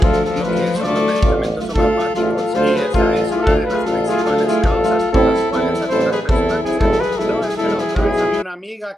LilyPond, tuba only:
\new Staff \with { instrumentName = "Tuba" } { \clef bass \time 9/8 \tempo 4. = 107 d,4 a,,4 d,4 a,,4. | d,8 r8 a,,4 d,4 a,,4. | d,8 r8 a,,4 d,4 a,,4. | a,,8 r8 e,4 a,,4 e,4. |
e,,8 r8 b,,4 e,,4 b,,4. | }